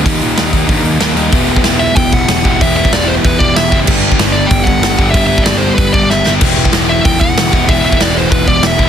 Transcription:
<<
  \new Staff \with { instrumentName = "Lead electric guitar" } { \time 4/4 \key e \minor \tempo 4 = 189 r1 | r4. e''8 g''8 fis''4. | e''8 e''8 d''8 c''8 b'8 d''8 e''8. r16 | r4. d''8 g''8 fis''4. |
e''8 e''8 d''8 c''8 b'8 d''8 e''8. r16 | r4. e''8 g''8 fis''4. | e''8 e''8 d''8 c''8 b'8 d''8 e''8. r16 | }
  \new Staff \with { instrumentName = "Overdriven electric guitar" } { \time 4/4 \key e \minor <ees g bes ees'>4 <ees g bes ees'>8 <ees g bes ees'>8 <ees g bes ees'>4 <ees g bes ees'>8 <ees g bes ees'>8 | <e b e' g'>2.~ <e b e' g'>8 <e b e' g'>8 | <e b e' g'>2.~ <e b e' g'>8 <e b e' g'>8 | <g b d' g'>2.~ <g b d' g'>8 <g b d' g'>8 |
<g b d' g'>2.~ <g b d' g'>8 <g b d' g'>8 | <e b e' g'>2.~ <e b e' g'>8 <e b e' g'>8 | <e b e' g'>2.~ <e b e' g'>8 <e b e' g'>8 | }
  \new Staff \with { instrumentName = "Picked electric bass" } { \clef bass \time 4/4 \key e \minor ees,8 bes,8 ees,8 ees,8 g,8 ees,8 ees,8 ees,8 | e,,4 e,,4 e,,8 e,,8 e,,8 e,,8 | e,,4 e,,4 e,,8 e,,8 e,,8 fis,,8 | g,,4 g,,4 g,,8 g,,8 g,,8 g,,8 |
g,,4 g,,4 g,,8 g,,8 g,,8 g,,8 | e,,4 e,,4 e,,8 e,,8 e,,8 e,,8 | e,,4 e,,4 e,,8 e,,8 e,,8 e,,8 | }
  \new DrumStaff \with { instrumentName = "Drums" } \drummode { \time 4/4 <hho bd>8 hho8 <hho sn>8 <hho bd>8 <hho bd>8 hho8 <hho sn>8 hho8 | <hho bd>8. bd16 <hho sn>4 <hho bd>8 bd8 <hho sn>8 bd8 | <hho bd>8. bd16 <hho sn>4 <hho bd>8 bd8 <hho sn>8 bd8 | <cymc bd>8. bd16 <hho sn>4 <hho bd>8 bd8 <hho sn>8 bd8 |
<hho bd>8. bd16 <hho sn>4 <hho bd>8 bd8 sn8 sn8 | <cymc hho bd>8. bd16 <hho sn>4 <hho bd>8 bd8 <hho sn>8 bd8 | <hho bd>8. bd16 <hho sn>4 <hho bd>8 bd8 <hho sn>8 bd8 | }
>>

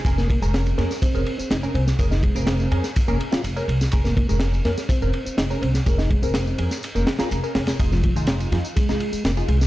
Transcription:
<<
  \new Staff \with { instrumentName = "Synth stab" } { \time 4/4 \key bes \dorian \tempo 4 = 124 <des' aes' bes'>16 r8 <des' aes' bes'>8. <des' aes' bes'>16 r8 <des' aes' bes'>16 r8. <des' aes' bes'>16 r8 | <des' aes' bes'>16 r8 <des aes' bes'>8. <des' aes' bes'>16 r8 <des' aes' bes'>16 r8. <des' aes' bes'>16 r8 | <des' aes' bes'>16 r8 <des' aes' bes'>8. <des' aes' bes'>16 r8 <des' aes' bes'>16 r8. <des' aes' bes'>16 r8 | <des' aes' bes'>16 r8 <des aes' bes'>8. <des' aes' bes'>16 r8 <des' aes' bes'>16 r16 <des' aes' bes'>8 <des' aes' bes'>16 <des' aes' bes'>8 |
<ees' f' aes'>16 r8 <ees' f' aes'>8. <ees' f' aes'>16 r8 <ees' f' aes'>16 r8. <ees' f' aes'>16 r8 | }
  \new Staff \with { instrumentName = "Tonewheel organ" } { \time 4/4 \key bes \dorian r16 bes16 bes16 aes16 r8 bes16 r16 c'8. c'16 ees'16 r16 c'16 r16 | r16 ees'16 aes16 c'4 r8 bes16 r16 f'16 r4 | r16 bes16 bes16 aes16 r8 bes16 r16 c'8. c'16 ees'16 r16 c'16 r16 | r16 ees'16 aes16 c'4 r8 bes16 r16 f'16 r4 |
r16 f16 f16 ees16 r8 f16 r16 aes8. aes16 bes16 r16 aes16 r16 | }
  \new Staff \with { instrumentName = "Upright bass" } { \clef bass \time 4/4 \key bes \dorian f,,8 r16 f,,8 r16 f,16 r8 f,,16 r8 f,,16 r16 c,16 r16 | f,,8 r16 f,,8 r16 f,16 r8 f,,16 r8 f,,16 r16 c,16 r16 | f,,8 r16 f,,8 r16 f,16 r8 f,,16 r8 f,,16 r16 c,16 r16 | f,,8 r16 f,,8 r16 f,16 r8 f,,16 r8 f,,16 r16 f,,16 r16 |
f,,8 r16 f,,8 r16 f,16 r8 f,,16 r8 f,,16 r16 c,16 r16 | }
  \new DrumStaff \with { instrumentName = "Drums" } \drummode { \time 4/4 <bd cymr tamb>16 <sn tamb>16 <bd cymr>16 tamb16 <cymr sn tamb>16 <cymr tamb>16 <cymr sn>16 <sn tamb>16 <bd cymr tamb>16 tamb16 cymr16 tamb16 <cymr sn tamb>16 tamb16 cymr16 <sn tamb>16 | <bd cymr tamb>16 <sn tamb>16 <bd cymr>16 tamb16 <cymr sn tamb>16 tamb16 cymr16 <sn tamb>16 <bd cymr tamb>16 tamb16 cymr16 <sn tamb>16 <cymr tamb>16 tamb16 cymr16 <sn tamb>16 | <bd cymr tamb>16 <sn tamb>16 <bd cymr>16 tamb16 <cymr sn tamb>16 <cymr tamb>16 <cymr sn>16 <sn tamb>16 <bd cymr tamb>16 tamb16 cymr16 tamb16 <cymr sn tamb>16 tamb16 cymr16 <sn tamb>16 | <bd cymr tamb>16 <sn tamb>16 <bd cymr>16 tamb16 <cymr sn tamb>16 tamb16 cymr16 <sn tamb>16 <cymr tamb>16 tamb16 <cymr sn>16 <sn tamb>16 <cymr tamb>16 tamb16 <cymr sn>16 <cymr sn tamb>16 |
<bd cymr tamb>16 <sn tamb>16 <bd cymr>16 tamb16 <cymr sn tamb>16 <cymr tamb>16 <cymr sn>16 tamb16 <bd cymr tamb>16 <sn tamb>16 cymr16 tamb16 <cymr sn tamb>16 tamb16 cymr16 <sn tamb>16 | }
>>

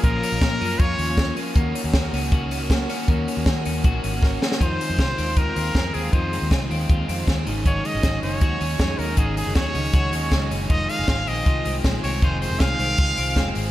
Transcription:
<<
  \new Staff \with { instrumentName = "Trumpet" } { \time 4/4 \key f \phrygian \tempo 4 = 158 bes'2 des''4. r8 | r1 | r1 | c''2 bes'4. aes'8 |
c''4 r2. | des''8 ees''4 des''2 bes'8 | aes'8 aes'8 des''2~ des''8 r8 | ees''8 f''4 ees''4. r8 des''8 |
c''8 c''8 f''2~ f''8 r8 | }
  \new Staff \with { instrumentName = "Clean electric guitar" } { \time 4/4 \key f \phrygian <f bes des' f'>8 des'8 bes8 des'8 f'8 des'8 bes8 des'8 | bes8 des'8 bes8 des'8 ges'8 des'8 bes8 des'8 | bes8 des'8 bes8 des'8 ges'8 des'8 bes8 des'8 | <ees f'>8 aes8 f'8 c'8 f'8 c'8 aes8 c'8 |
<ees f'>8 aes8 f'8 c'8 f'8 c'8 aes8 ees8 | <ees ges'>8 aes8 ges'8 des'8 ges'8 des'8 aes8 des'8 | <ees ges'>8 aes8 ges'8 des'8 ges'8 des'8 aes8 des'8 | <ees f'>8 aes8 f'8 c'8 f'8 c'8 aes8 c'8 |
<ees f'>8 aes8 f'8 c'8 f'8 c'8 aes8 c'8 | }
  \new Staff \with { instrumentName = "Overdriven electric guitar" } { \time 4/4 \key f \phrygian <bes, f bes des' f'>8. <bes des' f'>8. <f bes des' f'>8 <bes, f bes des' f'>8. <bes des' f'>8. <f bes des' f'>8 | <ees bes des' ges'>8. <bes des' ges'>8. <ees bes des' ges'>8 <ees bes des' ges'>8. <bes des' ges'>8. <ees bes des' ges'>8 | <ees bes des' ges'>8. <bes des' ges'>8. <ees bes des' ges'>8 <ees bes des' ges'>8. <bes des' ges'>8. <ees bes des' ges'>8 | <f, c ees aes c' f'>8. <ees aes c' f'>8. <ees aes c' f'>4 <ees aes c' f'>8 <ees aes c' f'>8. <ees aes c' f'>16 |
<f, c ees aes c' f'>8. <ees aes c' f'>8. <ees aes c' f'>4 <ees aes c' f'>8 <ees aes c' f'>8 <aes, des ges des' ees' aes'>8~ | <aes, des ges des' ees' aes'>8. <ges des' ees' aes'>8. <ges des' ees' aes'>4 <ges des' ees' aes'>8 <ges des' ees' aes'>8. <ges des' ees' aes'>16 | <aes, des ges des' ees' aes'>8. <ges des' ees' aes'>8. <ges des' ees' aes'>4 <ges des' ees' aes'>8 <ges des' ees' aes'>8. <ges des' ees' aes'>16 | <f, c ees aes c' aes'>8. <ees aes c' aes'>8. <ees aes c' aes'>4 <ees aes c' aes'>8 <ees aes c' aes'>8. <ees aes c' aes'>16 |
<f, c ees aes c' aes'>8. <ees aes c' aes'>8. <ees aes c' aes'>4 <ees aes c' aes'>8 <ees aes c' aes'>8. <ees aes c' aes'>16 | }
  \new Staff \with { instrumentName = "Fingered electric bass" } { \clef bass \time 4/4 \key f \phrygian bes,,8 r16 bes,,16 bes,8 ges,8 f,8 ees,4 r8 | ees,8 r16 ees,8. des,2 r8 | ees,8 r16 ees,16 ees8 ees,8 bes,,8 aes,,4 r8 | f,8 r16 f,16 c,8 ees,4 ees,8 f,8 ees,8 |
f,8. ees,16 r8 ees,8 ees,8 f,8 ees,8 aes,,8~ | aes,,8 r16 aes,,16 aes,,8 ges,,8 ees,8 ees,8 f,8 ees,8 | aes,,8. ges,,16 ees,8 des,8 des,8 ees,8 des,8 ges,,8 | f,,8 r16 f,,16 aes,,8 bes,,8 c,8 c,8 bes,,8 c,8 |
f,,8. f,,16 c,8 c,8 des,8 c,8 f,,8 aes,,8 | }
  \new DrumStaff \with { instrumentName = "Drums" } \drummode { \time 4/4 <hh bd>8 hho8 <hh bd sn>8 hho8 <hh bd>8 hho8 <hh bd sn>8 hho8 | <hh bd>8 hho8 <hh bd sn>8 hho8 <hh bd>8 hho8 <hh bd sn>8 hho8 | <hh bd>8 hho8 <hh bd sn>8 hho8 <hh bd>8 hho8 <bd sn>8 sn16 sn16 | <hh bd>8 hho8 <hh bd sn>8 hho8 <hh bd>8 hho8 <hh bd sn>8 hho8 |
<hh bd>8 hho8 <hh bd sn>8 hho8 <hh bd>8 hho8 <hh bd sn>8 hho8 | <hh bd>8 hho8 <hh bd sn>8 hho8 <hh bd>8 hho8 <hh bd sn>8 hho8 | <hh bd>8 hho8 <hh bd sn>8 hho8 <hh bd>8 hho8 <hh bd sn>8 hho8 | <hh bd>8 hho8 <hh bd sn>8 hho8 <hh bd>8 hho8 <hh bd sn>8 hho8 |
<hh bd>8 hho8 <hh bd sn>8 hho8 <hh bd>8 hho8 <hh bd sn>8 hho8 | }
>>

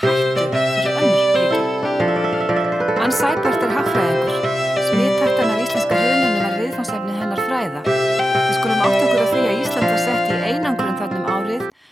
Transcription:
<<
  \new Staff \with { instrumentName = "Violin" } { \time 12/8 \key c \major \tempo 4. = 123 c''4 d''8 e''4 d''4. c''8 a'4 g'8 | a'2 r1 | c''4 d''8 e''4 d''4. c''8 e''4 e''8 | f''2 r1 |
e''4 g''4. g''8 e''4 d''8 c''4 e''8 | f''2 r1 | }
  \new Staff \with { instrumentName = "Kora" } { \time 12/8 \key c \major << { r1. | f''16 e''16 d''16 e''16 f''16 e''16 d''16 e''16 d''16 c''16 b'16 a'16 c''16 b'16 a'16 b'16 a'16 g'16 f'16 e'16 f'16 g'16 f'16 e'16~ | e'16 r1 r4. r16 | r1. |
r1. | r1. | } \\ { g'4 c'4. g'4. c'4. d'8~ | d'8 r1 r4. | g'4 c'4. g'4. c'4. d'8 | c''4 f'4. c''4. f'4. r8 |
g'4 c'4. g'4. c'4. d'8 | c''4 f'4. c''4. f'4. g'8 | } >> }
  \new Staff \with { instrumentName = "Kora" } { \clef bass \time 12/8 \key c \major c4 r8 c4 r8 g4 r8 e'4 r8 | f4 r8 f4 r8 c'4 r8 a'4 r8 | c4 r8 c4 r8 g4 r8 e'4 r8 | f4 r8 f4 r8 c'4 r8 a'4 r8 |
c4 r8 c4 r8 g4 r8 e'4 r8 | f4 r8 f4 r8 c'4 r8 a'4 r8 | }
>>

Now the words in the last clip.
hættu fyrir önnur ríki. Ann Sæbert er hagfræðingur. Smittættan af íslenska hruninu var viðfónsefni hennar fræða. Við skulum átt okkur á því að Ísland var sett í einangrun þarnum árið